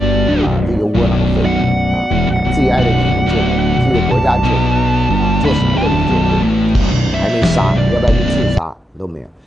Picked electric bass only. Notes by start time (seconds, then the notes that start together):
Already playing: G1
0.29 D1
0.45 B0
0.95 B0
1.44 B0
1.61 B0
2.11 E1
2.28 B0
2.44 B0
2.77 B0
3.10 B0
3.26 D1
3.76 B0
3.93 E1
4.10 B0
4.43 B1
5.09 G1
5.43 D1
5.60 B0
5.76 C#1
5.92 D1
6.09 B0
6.42 A1
6.75 B0
6.92 B0
7.41 E1
7.58 B0
7.75 B0
8.07 B0
8.41 B0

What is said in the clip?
吗？啊，这个窝囊废啊，自己爱的女人救不了，自己的国家救不了啊，做什么都没做对啊，还没杀，要不然就自杀都没有。